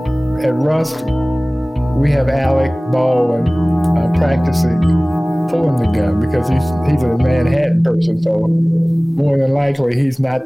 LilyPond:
<<
  \new Staff \with { instrumentName = "Tonewheel organ" } { \time 7/8 \key e \major \tempo 4 = 88 <b, b dis' a'>2.~ <b, b dis' a'>8 | <e dis' fis' gis'>2.~ <e dis' fis' gis'>8~ | <e dis' fis' gis'>2.~ <e dis' fis' gis'>8 | <e dis' fis' gis'>8 r2. | }
  \new Staff \with { instrumentName = "Vibraphone" } { \time 7/8 \key e \major dis'4 cis'8 dis'4 b8 b8 | dis'4 cis'8 dis'4 b8 b8 | dis'4 cis'8 dis'4 b8 b8 | e'8 r2. | }
  \new Staff \with { instrumentName = "Fretless electric bass" } { \clef bass \time 7/8 \key e \major b,,8 r4 b,,4 b,,4 | e,8 r4 e,4 e,4 | e,8 r4 e,4 e,4 | e,8 r2. | }
>>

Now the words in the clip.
at Rust we have Alec Baldwin uh, practicing pulling the gun because he's he's a Manhattan person, so more than likely he's not